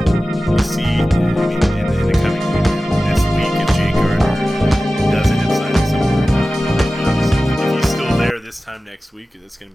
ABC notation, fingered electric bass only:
X:1
M:4/4
L:1/16
Q:"Swing 16ths" 1/4=116
K:Bbmix
V:1 name="Fingered electric bass" clef=bass
B,,, z2 A,,, z2 A,,,2 B,,,2 z2 A,,,2 _F,,,2 | F,,, z2 G,,, z2 G,,,2 A,,,2 z2 F,,,2 =A,,,2 | B,,, z2 A,,, z2 A,,,2 B,,,2 z2 A,,,2 _C,,2 | C,, z2 B,,, z2 B,,,2 C,,2 z4 B,,,2 |]